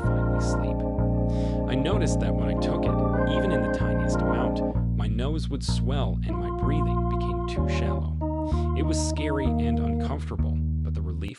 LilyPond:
<<
  \new Staff \with { instrumentName = "Tonewheel organ" } { \time 12/8 \key bes \mixolydian \tempo 4. = 64 << { <f' bes'>4 r2. f'8 g'8 <ces'' c''>4~ | <ces'' c''>8 <f' bes'>8 r2. <e' f'>2~ | <e' f'>4 ees'8 f'8 ees'8 ees'8 bes4 r2 | } \\ { <aes c' d'>1. | <aes c' d'>4. r1 r8 | <g des' f'>8 r1 r4. | } >> }
  \new Staff \with { instrumentName = "Fingered electric bass" } { \clef bass \time 12/8 \key bes \mixolydian bes,,4. bes,,4. bes,,4. bes,,4. | bes,,4. bes,,4. bes,,4. bes,,4. | ees,4. ees,4. ees,4. ees,4. | }
>>